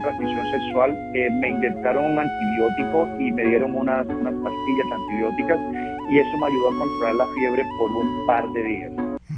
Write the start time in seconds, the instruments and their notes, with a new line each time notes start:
Already playing: tine electric piano B3 D4 F4 G#4 C#5, flute G#5
0.18 tine electric piano B3 D4 F4 G#4 B4, flute G#5
0.71 flute F5
1.18 flute F5
1.43 flute G#5
1.48 tine electric piano A3 E4 F#4 G#4 C#5, flute F#5
1.76 flute F5
1.82 flute F#5
2.78 tine electric piano A3 E4 F#4 G#4 C#5
3.43 tine electric piano A#3 E4 F#4 G4 C#5
4.09 tine electric piano B3 D4 F#4 A4 C#5
4.43 flute B5
5.08 flute G#5
5.39 tine electric piano B3 D4 F#4 A4 C#5
5.74 flute F#5
5.99 flute B5
6.05 flute A5
6.39 flute B5
6.69 tine electric piano B3 D4 F#4 A4 C#5, flute C#6
7.37 flute A5
7.71 flute B5
8.00 tine electric piano B3 D4 F#4 A4 C#5
8.65 tine electric piano F#5
8.98 tine electric piano B3 D4 F4 G#4 C#5 B5